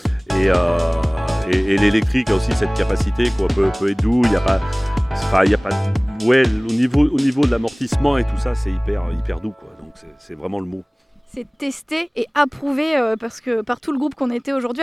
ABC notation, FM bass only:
X:1
M:4/4
L:1/16
Q:"Swing 16ths" 1/4=122
K:A
V:1 name="FM bass" clef=bass
z2 A,,,2 A,,, A,,,4 A,,, A,,, z3 A,,, z | z2 A,,,2 A,,, A,,,8 A,,, z2 | z2 =G,,,2 G,,, G,,,4 G,,, G,,, z3 =G,,2 | z16 |
A,,,12 z4 | z16 |]